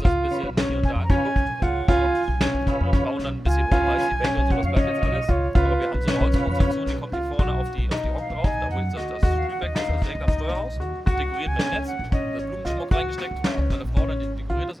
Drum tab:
HH |xxxxxxx|xxxxxxx|xxxxxxx|xxxxxxx|
SD |--o----|--oooo-|-oo----|--oo-o-|
BD |o--oooo|o--oo--|o--oooo|o--oo--|

HH |xxxxxxx|xxxxxxx|xxxxxxx|xxxxxxx|
SD |--o---o|--oo---|--o---o|-ooo---|
BD |o---o--|o--oo--|o---o--|o--oo--|